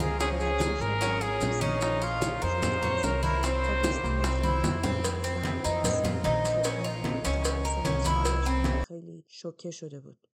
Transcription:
0.00 0.75 C#2 medium
0.00 0.20 F4 medium
0.00 0.19 G#4 medium
0.00 high bongo soft
0.00 maracas soft
0.20 0.59 C#4 medium
0.20 0.29 G#4 loud
0.20 high bongo medium
0.20 high conga soft
0.20 maracas medium
0.40 0.83 G#4 loud
0.40 high conga soft
0.40 maracas soft
0.60 1.00 G#4 medium
0.60 high bongo medium
0.60 high conga medium
0.60 maracas medium
0.80 1.37 G#1 medium
0.80 1.23 A#4 loud
0.80 high bongo soft
0.80 high conga soft
0.80 maracas soft
1.01 1.20 C#4 medium
1.01 high bongo medium
1.01 high conga soft
1.01 maracas medium
1.21 1.60 F4 medium
1.21 1.63 G#4 loud
1.21 high bongo soft
1.21 high conga soft
1.21 maracas soft
1.41 2.36 A#1 loud
1.41 high bongo soft
1.41 low bongo medium
1.41 high conga soft
1.41 maracas medium
1.61 2.00 C#4 medium
1.61 1.81 D#4 medium
1.61 high bongo soft
1.61 high conga medium
1.61 maracas soft
1.81 2.04 D#4 medium
1.81 high bongo medium
1.81 high conga soft
1.81 maracas medium
2.02 2.41 F4 medium
2.02 2.45 F4 medium
2.02 high conga soft
2.02 maracas soft
2.22 high bongo medium
2.22 high conga medium
2.22 maracas medium
2.42 2.99 F2 medium
2.42 2.81 A#4 medium
2.42 3.06 C5 loud
2.42 high bongo soft
2.42 maracas soft
2.62 high bongo medium
2.62 high conga soft
2.62 low conga medium
2.62 maracas medium
2.83 3.22 C#5 medium
2.83 high bongo soft
2.83 high conga soft
2.83 low conga medium
2.83 maracas soft
3.03 3.98 C2 medium
3.03 3.24 A#4 medium
3.03 high bongo soft
3.03 low bongo medium
3.03 high conga soft
3.03 maracas medium
3.23 3.42 E4 medium
3.23 3.43 A#4 medium
3.23 high bongo soft
3.23 high conga medium
3.23 maracas soft
3.43 3.82 C4 medium
3.43 4.61 C5 loud
3.43 high bongo medium
3.43 high conga soft
3.43 maracas medium
3.64 high conga soft
3.64 maracas soft
3.84 4.23 G4 medium
3.84 high bongo medium
3.84 high conga medium
3.84 maracas medium
4.04 4.60 C2 medium
4.04 high bongo soft
4.04 high conga soft
4.04 maracas soft
4.24 4.43 C4 medium
4.24 high bongo medium
4.24 high conga soft
4.24 maracas medium
4.43 4.83 E4 medium
4.43 high bongo soft
4.43 high conga medium
4.43 maracas soft
4.64 5.59 F2 medium
4.64 high bongo loud
4.64 high conga medium
4.64 maracas medium
4.83 5.03 C4 medium
4.83 low bongo medium
4.83 low conga medium
4.83 maracas soft
5.04 cowbell loud
5.04 high conga soft
5.04 maracas loud
5.24 5.63 C4 medium
5.24 high conga soft
5.24 maracas soft
5.44 cowbell medium
5.44 high conga medium
5.44 maracas soft
5.64 6.21 F2 medium
5.64 6.03 D#4 medium
5.64 high conga soft
5.64 maracas medium
5.84 cowbell loud
5.84 high conga soft
5.84 low conga medium
5.84 maracas medium
6.04 6.24 F4 medium
6.04 cowbell medium
6.04 high conga soft
6.04 low conga medium
6.04 maracas soft
6.24 7.19 A#1 loud
6.24 6.63 D#4 medium
6.24 cowbell medium
6.24 high conga medium
6.24 maracas soft
6.45 cowbell medium
6.45 maracas medium
6.64 6.84 C#4 medium
6.64 cowbell loud
6.64 high conga soft
6.64 maracas medium
6.84 7.24 F4 medium
6.84 high conga soft
6.84 maracas soft
7.04 cowbell medium
7.04 high conga medium
7.04 maracas soft
7.24 7.81 C#2 loud
7.24 7.64 C#4 medium
7.24 cowbell medium
7.24 high conga soft
7.24 maracas medium
7.44 cowbell loud
7.44 high conga soft
7.44 maracas medium
7.65 7.84 A#4 medium
7.65 high conga soft
7.65 maracas soft
7.85 8.80 C2 loud
7.85 8.05 C#4 medium
7.85 cowbell medium
7.85 high conga medium
7.85 maracas soft
8.05 8.44 E4 medium
8.05 cowbell medium
8.05 high conga medium
8.05 maracas medium
8.25 cowbell loud
8.25 high conga soft
8.25 maracas medium
8.45 8.84 C4 medium
8.45 high conga soft
8.45 maracas soft
8.64 cowbell medium
8.64 high conga medium
8.64 maracas soft

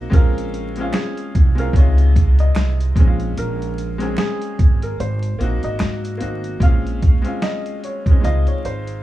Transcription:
0.00 0.14 A#3 medium
0.00 0.11 C4 medium
0.00 0.13 D#4 medium
0.00 0.13 F#4 medium
0.10 0.89 A#1 medium
0.10 0.70 G#3 medium
0.10 0.71 C4 medium
0.10 0.72 C#4 medium
0.10 0.90 A#4 medium
0.10 kick loud
0.10 closed hi-hat medium
0.14 0.72 F4 medium
0.38 closed hi-hat soft
0.54 closed hi-hat medium
0.76 1.52 G#3 medium
0.76 1.52 C4 medium
0.76 closed hi-hat soft
0.80 1.53 C#4 medium
0.80 1.54 F4 medium
0.93 1.54 G#4 medium
0.93 finger snap medium
0.93 snare loud
0.93 closed hi-hat medium
1.17 closed hi-hat soft
1.35 1.73 C2 medium
1.35 kick loud
1.35 closed hi-hat medium
1.55 1.73 G#3 medium
1.55 1.74 C4 medium
1.55 1.74 C#4 medium
1.55 1.73 A#4 medium
1.55 closed hi-hat medium
1.59 1.75 F4 medium
1.73 2.51 C#2 loud
1.73 2.90 C3 medium
1.73 2.89 G#3 medium
1.73 2.90 D#4 medium
1.73 2.35 C#5 medium
1.73 kick loud
1.73 closed hi-hat medium
1.78 2.91 F4 medium
1.98 closed hi-hat soft
2.16 kick medium
2.16 closed hi-hat medium
2.39 3.33 D#5 medium
2.39 closed hi-hat soft
2.55 2.94 C2 medium
2.55 finger snap medium
2.55 snare loud
2.55 closed hi-hat medium
2.80 closed hi-hat medium
2.96 3.34 A#1 loud
2.96 3.93 G#3 medium
2.96 3.94 C4 medium
2.96 3.94 C#4 medium
2.96 kick loud
2.96 closed hi-hat medium
3.00 3.05 D#4 medium
3.07 3.98 F4 medium
3.20 closed hi-hat soft
3.37 4.14 A#1 loud
3.37 4.14 A#4 medium
3.37 closed hi-hat medium
3.62 closed hi-hat soft
3.78 closed hi-hat medium
3.98 4.97 G#3 medium
3.98 4.98 C4 medium
3.98 4.99 C#4 medium
3.98 closed hi-hat soft
4.03 5.00 G#4 medium
4.17 4.78 G#4 medium
4.17 finger snap medium
4.17 snare loud
4.17 closed hi-hat medium
4.42 closed hi-hat soft
4.59 4.97 G#1 medium
4.59 kick loud
4.59 closed hi-hat medium
4.82 4.98 A#4 medium
4.82 closed hi-hat soft
5.00 5.37 G#1 medium
5.00 5.59 C5 medium
5.00 closed hi-hat medium
5.23 closed hi-hat soft
5.38 5.62 A#1 medium
5.38 6.15 A#3 medium
5.38 6.16 C4 medium
5.38 6.17 D#4 medium
5.38 closed hi-hat medium
5.43 6.17 F#4 medium
5.63 5.79 G#1 medium
5.63 6.00 D#5 medium
5.63 closed hi-hat soft
5.79 6.18 G#2 loud
5.79 finger snap medium
5.79 snare loud
5.79 closed hi-hat medium
6.05 closed hi-hat medium
6.17 6.59 G#1 medium
6.17 6.57 A#3 medium
6.17 6.58 C4 medium
6.17 6.58 D#4 medium
6.17 closed hi-hat medium
6.21 6.59 F#4 medium
6.44 closed hi-hat soft
6.60 7.21 A#1 medium
6.60 7.20 G#3 medium
6.60 7.20 C4 medium
6.60 7.21 C#4 medium
6.60 7.39 F5 medium
6.60 kick loud
6.60 closed hi-hat medium
6.64 7.22 F4 loud
6.86 closed hi-hat soft
7.02 kick medium
7.02 closed hi-hat medium
7.22 7.98 G#3 medium
7.22 7.99 C4 medium
7.22 8.00 C#4 medium
7.22 closed hi-hat soft
7.26 8.00 F4 medium
7.42 7.79 D#5 medium
7.42 snare loud
7.42 closed hi-hat medium
7.66 closed hi-hat soft
7.84 8.20 C#5 medium
7.84 closed hi-hat medium
8.06 8.19 G#3 medium
8.06 8.20 C4 medium
8.06 kick loud
8.06 closed hi-hat soft
8.10 8.25 C#4 medium
8.10 8.22 D#4 medium
8.20 8.45 C#2 loud
8.20 9.03 G#3 medium
8.20 9.03 C4 medium
8.20 9.03 D#4 medium
8.24 9.03 F4 loud
8.24 8.45 D#5 medium
8.24 closed hi-hat medium
8.47 8.64 C#5 medium
8.47 muted upright bass stroke medium
8.47 closed hi-hat soft
8.65 9.03 G#1 medium
8.65 9.03 C5 medium
8.65 closed hi-hat medium
8.87 closed hi-hat soft

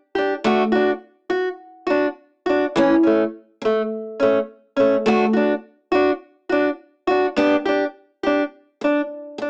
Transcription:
0.15 0.35 D4 soft
0.15 0.33 G4 medium
0.44 0.62 A3 medium
0.44 0.62 D4 medium
0.44 0.63 F#4 medium
0.72 0.92 D4 soft
0.72 0.90 F#4 medium
1.30 1.48 F#4 medium
1.87 2.07 D4 medium
1.87 2.05 F#4 medium
2.46 2.66 D4 soft
2.46 2.64 F#4 medium
2.76 2.93 E3 medium
2.76 2.94 C#4 loud
2.76 muted steel-string acoustic guitar stroke medium
3.03 3.23 A3 soft
3.03 3.22 C#4 medium
3.62 3.81 A3 medium
3.62 muted steel-string acoustic guitar stroke medium
4.20 4.39 A3 medium
4.20 4.37 C#4 medium
4.77 4.96 A3 medium
4.77 4.95 C#4 medium
5.06 5.24 A3 medium
5.06 5.24 D4 medium
5.06 5.25 F#4 loud
5.33 5.54 D4 medium
5.33 5.52 F#4 medium
5.92 6.12 D4 medium
5.92 6.10 F#4 medium
6.49 6.69 D4 medium
6.49 6.68 F#4 medium
7.07 7.27 D4 soft
7.07 7.26 F#4 medium
7.36 7.55 B3 medium
7.36 7.55 D4 medium
7.36 7.56 G4 medium
7.65 7.85 D4 soft
7.65 7.84 G4 medium
8.23 8.43 D4 soft
8.23 8.41 G4 medium
8.81 9.01 D4 medium
8.81 muted steel-string acoustic guitar stroke medium
9.38 9.49 D4 soft
9.38 muted steel-string acoustic guitar stroke medium

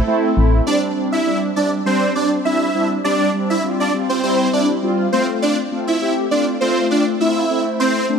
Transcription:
0.07 0.31 A3 loud
0.07 0.31 C4 loud
0.07 0.31 E4 loud
0.37 0.61 A1 medium
0.37 0.61 A3 medium
0.37 0.61 C4 medium
0.37 0.61 E4 loud
0.67 0.90 G3 medium
0.67 0.91 C4 medium
0.67 0.91 D4 loud
0.67 0.81 D4 medium
0.67 0.80 D5 loud
0.96 1.20 G3 medium
0.96 1.20 C4 medium
0.96 1.20 D4 medium
1.12 1.38 E4 medium
1.12 1.38 E5 medium
1.26 1.50 G3 medium
1.26 1.50 C4 medium
1.26 1.50 D4 medium
1.56 1.80 G3 medium
1.56 1.80 C4 medium
1.56 1.80 D4 medium
1.56 1.70 D4 medium
1.56 1.70 D5 medium
1.85 2.09 G3 loud
1.85 2.09 C4 medium
1.85 2.12 C4 medium
1.85 2.10 D4 loud
1.85 2.12 C5 medium
2.15 2.39 G3 medium
2.15 2.39 C4 medium
2.15 2.39 D4 medium
2.15 2.30 D4 medium
2.15 2.29 D5 medium
2.45 2.69 G3 medium
2.45 2.69 C4 medium
2.45 2.69 D4 medium
2.45 2.88 E4 medium
2.45 2.88 E5 medium
2.75 2.98 G3 medium
2.75 2.99 C4 medium
2.75 2.99 D4 medium
3.04 3.28 G3 loud
3.04 3.28 C4 medium
3.04 3.28 D4 loud
3.04 3.30 D4 medium
3.04 3.30 D5 loud
3.34 3.58 G3 medium
3.34 3.58 C4 medium
3.34 3.58 D4 medium
3.50 3.62 E4 medium
3.50 3.62 E5 medium
3.64 3.88 G3 medium
3.64 3.88 C4 medium
3.64 3.88 F4 medium
3.80 3.92 D4 medium
3.80 3.92 D5 medium
3.94 4.17 G3 medium
3.94 4.17 C4 medium
3.94 4.17 F4 medium
4.09 4.22 C4 medium
4.09 4.21 C5 medium
4.23 4.47 G3 loud
4.23 4.47 C4 medium
4.23 4.49 C4 medium
4.23 4.47 E4 loud
4.23 4.49 C5 medium
4.53 4.77 G3 medium
4.53 4.77 C4 medium
4.53 4.67 D4 medium
4.53 4.77 E4 medium
4.53 4.67 D5 medium
4.82 5.06 G3 medium
4.82 5.06 C4 medium
4.82 5.06 F4 loud
5.12 5.61 A3 medium
5.12 5.61 C4 medium
5.12 5.27 C4 medium
5.12 5.61 F4 medium
5.12 5.26 C5 medium
5.42 5.56 D4 medium
5.42 5.56 D5 loud
5.72 5.95 A3 medium
5.72 5.96 C4 medium
5.72 5.96 F4 medium
5.87 6.14 E4 medium
5.87 6.13 E5 medium
6.01 6.25 A3 medium
6.01 6.25 C4 medium
6.01 6.25 G4 medium
6.31 6.55 A3 medium
6.31 6.55 C4 medium
6.31 6.45 D4 medium
6.31 6.55 F4 medium
6.31 6.45 D5 medium
6.61 6.85 A3 loud
6.61 6.85 C4 medium
6.61 6.87 C4 medium
6.61 6.85 F4 loud
6.61 6.86 C5 medium
6.91 7.14 A3 medium
6.91 7.14 C4 medium
6.91 7.05 D4 medium
6.91 7.15 F4 medium
6.91 7.04 D5 medium
7.20 7.44 A3 medium
7.20 7.44 C4 medium
7.20 7.64 E4 medium
7.20 7.44 F4 medium
7.20 7.63 E5 medium
7.50 7.98 A3 medium
7.50 7.98 C4 medium
7.50 7.99 E4 medium
7.80 8.06 C4 medium
7.80 8.05 C5 loud
8.09 8.18 A3 medium
8.09 8.18 C4 medium
8.09 8.18 D4 medium

